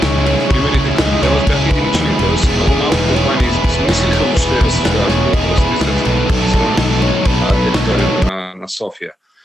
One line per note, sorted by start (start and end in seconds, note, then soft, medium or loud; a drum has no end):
0.00 0.34 C#2 medium
0.00 0.25 G#3 medium
0.00 0.25 C#4 medium
0.00 0.27 E4 loud
0.00 0.27 G#4 medium
0.00 0.48 C#5 loud
0.00 snare loud
0.00 crash medium
0.26 0.49 G#3 medium
0.26 0.49 C#4 medium
0.26 0.50 E4 medium
0.26 0.51 G#4 medium
0.26 crash medium
0.39 snare soft
0.49 0.67 C#2 medium
0.49 0.73 G#3 medium
0.49 0.73 C#4 loud
0.49 0.74 E4 loud
0.49 0.75 G#4 loud
0.49 0.99 C#5 loud
0.49 kick loud
0.49 crash medium
0.73 0.90 C#2 medium
0.73 0.97 G#3 medium
0.73 0.98 C#4 medium
0.73 0.99 E4 medium
0.73 1.00 G#4 medium
0.73 kick medium
0.73 crash medium
0.98 1.15 C#2 medium
0.98 1.21 G#3 loud
0.98 1.21 C#4 medium
0.98 1.22 E4 loud
0.98 1.23 G#4 loud
0.98 1.23 D#5 loud
0.98 snare loud
0.98 crash medium
1.22 1.38 C#2 loud
1.22 1.46 G#3 medium
1.22 1.45 C#4 medium
1.22 1.47 E4 loud
1.22 1.48 G#4 loud
1.22 1.71 C#5 medium
1.22 snare soft
1.22 crash medium
1.46 1.79 C#2 medium
1.46 1.69 G#3 medium
1.46 1.69 C#4 loud
1.46 1.71 E4 loud
1.46 1.71 G#4 loud
1.46 kick medium
1.46 crash medium
1.69 1.93 G#3 medium
1.69 1.93 C#4 medium
1.69 1.95 E4 medium
1.69 1.95 G#4 medium
1.69 2.41 B4 loud
1.69 kick medium
1.69 crash medium
1.94 2.10 D#2 medium
1.94 5.44 G#3 medium
1.94 2.18 C#4 medium
1.94 2.19 E4 medium
1.94 2.20 G#4 loud
1.94 snare loud
1.94 crash medium
2.19 2.35 E1 medium
2.19 2.42 B3 loud
2.19 2.42 E4 loud
2.19 2.43 G#4 loud
2.19 crash medium
2.42 2.75 E1 medium
2.42 2.67 B3 loud
2.42 2.68 E4 loud
2.42 2.90 G#4 loud
2.42 2.68 G#4 loud
2.42 kick loud
2.42 crash loud
2.67 2.91 B3 medium
2.67 2.92 E4 medium
2.67 2.92 G#4 medium
2.67 kick medium
2.67 crash medium
2.89 3.24 E1 medium
2.89 3.15 B3 medium
2.89 3.15 E4 medium
2.89 3.16 G#4 loud
2.89 3.15 B4 loud
2.89 snare loud
2.89 crash medium
3.14 3.40 B3 medium
3.14 3.40 E4 medium
3.14 3.41 G#4 medium
3.14 3.39 C#5 loud
3.14 crash medium
3.37 3.56 E1 medium
3.37 3.63 B3 loud
3.37 3.63 E4 loud
3.37 3.61 B4 loud
3.37 kick medium
3.37 crash medium
3.42 3.64 G#4 loud
3.61 3.80 E1 medium
3.61 3.88 B3 medium
3.61 3.88 E4 medium
3.61 3.89 G#4 loud
3.61 3.86 B4 medium
3.61 kick medium
3.61 crash medium
3.84 4.20 E1 loud
3.84 4.12 B3 medium
3.84 4.36 C#5 loud
3.89 4.11 E4 medium
3.89 4.12 G#4 medium
3.89 snare loud
3.89 crash medium
4.12 4.36 B3 medium
4.12 4.35 E4 loud
4.12 4.36 G#4 loud
4.12 crash medium
4.35 4.53 E1 loud
4.35 4.59 B3 medium
4.35 4.60 E4 loud
4.35 4.60 G#4 loud
4.35 4.84 B4 loud
4.35 kick loud
4.35 crash medium
4.60 4.77 E1 medium
4.60 4.84 B3 medium
4.60 4.84 E4 medium
4.60 4.85 G#4 medium
4.60 kick medium
4.60 crash medium
4.84 5.01 E1 medium
4.84 5.08 B3 medium
4.84 5.08 E4 loud
4.84 5.09 G#4 loud
4.84 5.07 B4 loud
4.84 snare loud
4.84 crash medium
5.08 5.25 E1 medium
5.08 5.32 B3 medium
5.08 5.32 E4 medium
5.08 5.33 G#4 medium
5.08 5.35 C#5 medium
5.08 snare soft
5.08 crash medium
5.33 5.65 E1 medium
5.33 5.56 B3 loud
5.33 5.56 E4 loud
5.33 5.57 G#4 loud
5.33 5.59 D#5 loud
5.33 kick medium
5.33 crash medium
5.56 5.80 B3 medium
5.56 5.79 E4 medium
5.56 5.80 G#4 loud
5.56 6.30 B4 loud
5.56 kick medium
5.56 crash medium
5.80 5.97 C#2 loud
5.80 6.05 B3 medium
5.80 6.04 E4 medium
5.80 6.04 G#4 loud
5.80 snare loud
5.80 crash medium
6.04 6.22 B1 medium
6.04 6.28 F#3 loud
6.04 6.29 B3 loud
6.04 6.29 D#4 loud
6.04 6.30 A4 loud
6.04 crash medium
6.28 6.62 B1 medium
6.28 6.52 F#3 loud
6.28 6.53 B3 loud
6.28 6.54 D#4 loud
6.28 7.03 A4 medium
6.28 6.54 A4 loud
6.28 kick loud
6.28 crash loud
6.53 6.77 F#3 loud
6.53 6.77 B3 medium
6.53 6.78 D#4 loud
6.53 6.79 A4 loud
6.53 kick medium
6.53 crash medium
6.77 7.10 B1 loud
6.77 7.01 F#3 loud
6.77 7.01 B3 medium
6.77 7.02 D#4 medium
6.77 7.03 A4 loud
6.77 snare loud
6.77 crash loud
7.01 7.24 F#3 medium
7.01 7.26 B3 medium
7.01 7.26 D#4 loud
7.01 7.26 A4 loud
7.01 7.27 C#5 medium
7.01 crash medium
7.25 7.42 B1 loud
7.25 7.48 F#3 loud
7.25 7.50 B3 loud
7.25 7.50 D#4 loud
7.25 7.50 A4 loud
7.25 7.50 B4 medium
7.25 kick medium
7.25 crash medium
7.49 7.66 B1 loud
7.49 7.72 F#3 medium
7.49 7.73 B3 medium
7.49 7.74 D#4 medium
7.49 7.74 A4 medium
7.49 7.75 B4 medium
7.49 kick medium
7.49 crash medium
7.73 8.06 B1 loud
7.73 7.97 F#3 medium
7.73 7.98 B3 medium
7.73 7.98 D#4 loud
7.73 7.99 A4 loud
7.73 8.24 C#5 loud
7.73 snare loud
7.73 crash medium
7.98 8.21 F#3 medium
7.98 8.22 B3 loud
7.98 8.22 D#4 medium
7.98 8.23 A4 medium
7.98 crash medium
8.22 8.29 B1 loud
8.22 8.29 F#3 medium
8.22 8.29 B3 loud
8.22 8.29 D#4 loud
8.22 8.29 A4 loud
8.22 8.29 D#5 loud
8.22 kick loud
8.22 crash medium